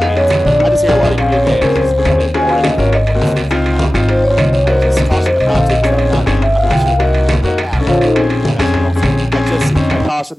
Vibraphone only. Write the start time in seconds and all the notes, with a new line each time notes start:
0.02 D#5
0.16 C#5
0.45 D5
1.19 F5
1.32 C#5
1.48 C5
1.62 A#4
1.77 C5
2.35 G#5
2.50 F5
2.64 D#5
2.79 C#5
2.93 D#5
4.10 C5
4.24 C#5
4.38 D#5
4.53 C#5
4.68 C5
5.26 C5
5.41 D#5
5.56 F5
5.70 D#5
5.85 C#5
6.42 E5
6.57 F5
6.71 G5
6.86 F5
7.01 D#5
7.88 F4 C5 C#5 F5
8.02 D#4 A4 C5 D#5